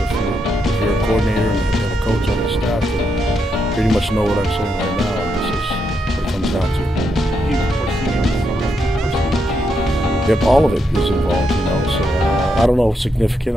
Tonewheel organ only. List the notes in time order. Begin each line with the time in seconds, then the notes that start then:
0.11 G#3 A#3 C4 D4 F4
2.08 G#3 A#3 C4 D4 G4
2.27 G#3 A#3 C4 D4 F4
4.25 G3 A3 C4 D#4 F4
5.33 G3 A3 C4 D#4 F4
6.42 G3 A3 C4 D#4 F4
6.97 G3 A3 C4 D#4 F4
8.06 G3 A3 C4 D#4 F4
9.86 G3 A#3 C#4 D#4 F4
10.41 G3 A#3 C#4 D#4 F4
10.95 G#3 A#3 C4 D4 F4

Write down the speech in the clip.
If you're if you're a coordinator and a, and a coach on the staff, then pretty much know what I'm saying right now, and this is what it comes down to. Do you foresee any significant personnel changes? Yep, all of it is involved. You know, so uh, I don't know if significant.